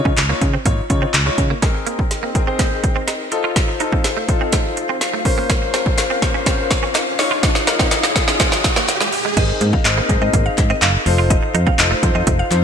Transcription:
Already playing: D#4 F4 C#5
0.05 C#3 C#4, kick
0.17 C#2, clap, closed hi-hat
0.29 A#3 D#4 F4 C#5
0.41 C#3, muted clean electric guitar stroke, kick, closed hi-hat
0.54 C4
0.66 G#1 A#3 D#4 F4 C#5, kick, closed hi-hat
0.90 C#3 D#4 F4 C#5, muted clean electric guitar stroke, kick, closed hi-hat
1.02 C4
1.14 C#2, clap, closed hi-hat
1.26 G#3 D#4 F4 C#5
1.38 C#3, muted clean electric guitar stroke, kick, closed hi-hat
1.50 A#3
1.62 G#3 C4 D#4 G#4 A#4 D#5, kick, snare, closed hi-hat, riser
1.74 muted clean electric guitar stroke
1.87 A#3, closed hi-hat
1.99 kick
2.11 snare, closed hi-hat
2.23 A#3
2.35 C4 G#4 A#4, muted clean electric guitar stroke, kick, closed hi-hat
2.47 C4 G#4 C5
2.59 A#3, kick, snare, closed hi-hat
2.84 muted clean electric guitar stroke, kick, closed hi-hat
2.96 C4
3.08 D#4, snare, closed hi-hat
3.32 D#4 F4 A4 C5 F5, muted clean electric guitar stroke, closed hi-hat
3.44 F4
3.56 kick, snare, closed hi-hat
3.68 muted clean electric guitar stroke
3.80 D#4 F4 A4, closed hi-hat
3.92 C4, kick
4.04 snare, closed hi-hat
4.17 A3
4.28 D#4 F4 A4, muted clean electric guitar stroke, kick, closed hi-hat
4.41 C4
4.52 A3, kick, snare, closed hi-hat
4.77 muted clean electric guitar stroke, closed hi-hat
4.89 C4
5.01 snare, closed hi-hat
5.14 A3
5.25 C#4 A#4 C5, muted clean electric guitar stroke, kick, open hi-hat
5.38 A#3
5.50 A#3, kick, snare, closed hi-hat
5.62 muted clean electric guitar stroke
5.74 C4, snare, closed hi-hat
5.86 kick
5.98 snare, clap, closed hi-hat
6.10 C4
6.22 C#4 A#4 C5, muted clean electric guitar stroke, kick, snare, closed hi-hat
6.34 C#4 A#4 C5
6.46 C4, kick, snare, closed hi-hat
6.71 muted clean electric guitar stroke, kick, snare, closed hi-hat
6.83 C#4
6.95 D#4, snare, clap, closed hi-hat
7.19 D#4 F4 G#4 C#5, muted clean electric guitar stroke, snare, open hi-hat
7.31 F4
7.43 kick, snare, closed hi-hat
7.55 muted clean electric guitar stroke, snare
7.67 D#4 F4 A#4, snare, closed hi-hat
7.79 C4, kick, snare
7.91 snare, clap, closed hi-hat
8.03 D#4, snare
8.16 D#4 F4 G#4, muted clean electric guitar stroke, kick, snare, closed hi-hat
8.28 C#4, snare
8.40 C4, kick, snare, closed hi-hat
8.52 snare
8.64 muted clean electric guitar stroke, kick, snare, closed hi-hat
8.76 A#3, snare
8.88 snare, clap, closed hi-hat
9.01 G#3, snare
9.12 muted clean electric guitar stroke, open hi-hat
9.25 G#3
9.37 G#1 G#3 C4 D#4 G#4 A#4 C5 D#5, kick, closed hi-hat, crash
9.49 muted clean electric guitar stroke
9.61 G#2 A#3, closed hi-hat
9.73 F5, kick
9.85 G#1 D#4 G#4 A#4 C5 D#5, clap, closed hi-hat
9.98 A#3
10.09 G#2 D#4 G#4 A#4 C5, muted clean electric guitar stroke, kick, closed hi-hat
10.22 G#2 C4 D#5
10.33 G#1 A#3, kick, closed hi-hat
10.46 F5
10.58 G#2, muted clean electric guitar stroke, kick, clap, closed hi-hat
10.70 C4 D#5
10.82 F#1 D#4 F5, clap, closed hi-hat
11.06 F1 D#4 F4 A4 C5 F5, muted clean electric guitar stroke, open hi-hat
11.18 F4
11.30 D#5, kick, closed hi-hat
11.43 muted clean electric guitar stroke
11.54 F2 D#4, closed hi-hat
11.67 C4 F5, kick
11.79 F1 D#4 F4 A4 C5 D#5, clap, closed hi-hat
11.91 A3
12.03 F2 D#4 F4 A4 C5, muted clean electric guitar stroke, kick, closed hi-hat
12.15 F2 C4 D#5
12.27 F1 A3, kick, closed hi-hat
12.39 F5
12.51 F2 D#4 F4 A4 C5, muted clean electric guitar stroke, clap, closed hi-hat

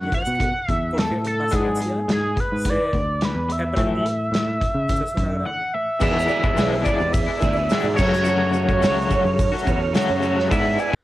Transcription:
Already playing: F#5
0.12 F#2 C#3 F#5, kick, closed hi-hat
0.27 B2
0.40 F#2 C#3, kick, closed hi-hat
0.68 E2 F#2 C#3 E5, kick, closed hi-hat
0.97 F#2 C#3 A4, snare, closed hi-hat
1.10 A2
1.24 F#2 C#3 A4, closed hi-hat
1.51 G#2 G#3 B3 D4, kick, closed hi-hat
1.55 G#4
1.80 G#3 B3, closed hi-hat
2.08 G#2 G#3 B3 G#4, snare, closed hi-hat
2.36 G#3 B3 B4, kick, closed hi-hat
2.52 G#2
2.65 G#3 B3, kick, closed hi-hat
2.70 D5
2.93 D2 G#3 B3, kick, closed hi-hat
3.21 G#3 B3 B4, snare, closed hi-hat
3.35 E2
3.49 G#3 B3 E5, closed hi-hat
3.76 A2 E3 A3, kick, closed hi-hat
4.05 A2 E3, closed hi-hat
4.32 A2 E3, snare, closed hi-hat
4.61 A2 E3, kick, closed hi-hat
4.74 C#3
4.89 A2 E3, kick, closed hi-hat
5.17 F#2 A2 E3, kick, closed hi-hat
5.45 A2 E3 F#5
5.74 A2 E3 E5
5.99 E2 B2 E3 G#3 B3 D4 E4 G#4 D5 E5, kick, crash, shaker
6.28 B3 E4 G#4 D5, shaker
6.41 B3 D4 E4 G#4 D5, kick, shaker
6.45 E3 G#3
6.55 B1 E2 B2 E3 G#3 B3 D4 E4 G#4 D5, open hi-hat, shaker
6.59 E4, snare
6.83 E3 G#3 B3 D4 E4 G#4 D5, kick, shaker
6.88 E4
6.97 E2 B3 E4 G#4 D5, muted clean electric guitar stroke, shaker
7.12 E5, kick, open hi-hat, shaker
7.27 E3 G#3 D4 E4
7.40 D2 B3 E4 G#4 D5, kick, snare, shaker
7.55 B3 E4 G#4 D5, muted clean electric guitar stroke, shaker
7.69 E2 B2 E3 G#3 B3 E4 G#4 D5, snare, open hi-hat, shaker
7.73 D4 E4
7.83 G#2 B3 E4 G#4 D5, shaker
7.96 F#2 F#3 C#4 F#4 A4 C#5, kick, shaker
8.00 C#3 F#3 A3 C#4 F#4, crash
8.11 C#4 F#4 A4 C#5, snare
8.15 F#3 A3
8.23 F#2 C#3 F#3 C#4 F#4 A4 C#5, shaker
8.28 A3 C#4 F#4 C#5
8.52 C#4 F#4 A4 C#5, shaker
8.67 C#4 F#4 A4 C#5, kick, shaker
8.72 F#3 A3
8.81 C#2 F#2 C#3 F#3 A3 C#4 F#4 A4 C#5, snare, open hi-hat, shaker
9.09 F#3 A3 C#4 F#4 A4 C#5, kick, shaker
9.23 F#2 F#4 A4 C#5, muted clean electric guitar stroke, shaker
9.39 kick, open hi-hat, shaker
9.52 F#3 A3 C#4 F#4
9.65 E2 C#4 F#4 A4 C#5, kick, shaker
9.79 F#4 A4 C#5, muted clean electric guitar stroke
9.93 F#2 C#3 F#3 A3 C#4 F#4 A4 C#5, snare, open hi-hat, shaker
9.97 F#4
10.07 F#2 F#4 A4 C#5, shaker
10.20 F#3 A3 C#4 F#4 A4 C#5, shaker
10.25 F#4
10.34 C#4 F#4 A4 C#5
10.38 F#3 A3, snare
10.48 G#3 B3 E4 G#4 D5 E5, kick
10.52 G#2 D4 E4, open hi-hat, shaker
10.76 B3 E4 G#4 D5 G#5, shaker
10.90 E4 G#4 D5

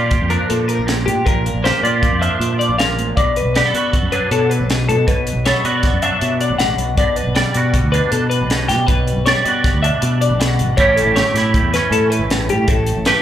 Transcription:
Already playing: A#2 A#3 F4 G4 D5
0.11 kick, closed hi-hat
0.22 F2
0.30 F3 D4 A#4, closed hi-hat
0.49 A#2 A4, closed hi-hat
0.68 A#4, closed hi-hat
0.79 A#1
0.87 A#2, snare, closed hi-hat
1.06 A#2 G4, closed hi-hat
1.25 A#1 A#2 A#4, kick, closed hi-hat
1.46 closed hi-hat
1.55 A#1
1.64 A#3 G4 C5, snare, closed hi-hat
1.83 A#2 F4 D5, closed hi-hat
2.03 kick, closed hi-hat
2.12 F2
2.21 F3 D4 E5, closed hi-hat
2.40 A#2, closed hi-hat
2.59 D5, closed hi-hat
2.69 A#1
2.79 A#2 F5, snare, closed hi-hat
2.97 A1, closed hi-hat
3.17 B1 B2 D5, kick, closed hi-hat
3.36 B4, closed hi-hat
3.45 B1
3.55 B3 G4 D5, snare, closed hi-hat
3.66 A4
3.74 B2 F#4, closed hi-hat
3.93 kick, closed hi-hat
4.02 F#2
4.12 F#3 D4 B4, closed hi-hat
4.31 B2 A4, closed hi-hat
4.50 B4, closed hi-hat
4.60 B1
4.70 B2, snare, closed hi-hat
4.89 B2 A4, closed hi-hat
5.07 B1 B2 B4, kick, closed hi-hat
5.27 closed hi-hat
5.36 B1
5.45 B3 A4 C#5, snare, closed hi-hat
5.64 B2 F#4 D5, closed hi-hat
5.83 kick, snare, closed hi-hat
5.93 F#2
6.02 F#3 D4 E5, closed hi-hat
6.21 B2, closed hi-hat
6.41 D5, closed hi-hat
6.50 B1
6.59 A1 B2 F#5, snare, closed hi-hat
6.78 B1, closed hi-hat
6.97 B1 B2 D5, kick, closed hi-hat
7.16 B4, closed hi-hat
7.27 B1
7.35 G3 D5, snare, closed hi-hat
7.54 B2 F#4, closed hi-hat
7.74 kick, closed hi-hat
7.84 D2
7.92 B2 D4 B4, closed hi-hat
8.11 B2 A4, closed hi-hat
8.30 B4, closed hi-hat
8.41 B1
8.50 B2, snare, closed hi-hat
8.69 B2 G4, snare, closed hi-hat
8.87 B1 B2 B4, kick, closed hi-hat
9.07 closed hi-hat
9.17 B1
9.26 G3 C#5 D5, snare, closed hi-hat
9.45 B2 F#4 D5, closed hi-hat
9.64 kick, snare, closed hi-hat
9.74 D2
9.83 B2 D4 E5, closed hi-hat
10.02 B2, closed hi-hat
10.21 D5, closed hi-hat
10.30 B1
10.40 B2 F#5, snare, closed hi-hat
10.59 G#1, closed hi-hat
10.77 A1 A2 A3 C#4 E4 G4 C#5, kick, closed hi-hat
10.96 A4, closed hi-hat
11.06 A1
11.16 A3 G4 C#5, snare, closed hi-hat
11.34 A2 E4, snare, closed hi-hat
11.54 kick, closed hi-hat
11.62 E2
11.74 E3 C#4 B4, snare, closed hi-hat
11.91 A2 A4, closed hi-hat
12.10 B4, closed hi-hat
12.19 A1
12.30 A2, snare, closed hi-hat
12.48 A2 G4, closed hi-hat
12.68 A1 A2 A4, kick, closed hi-hat
12.86 closed hi-hat
12.97 A1
13.05 A3 G4 B4, snare, closed hi-hat

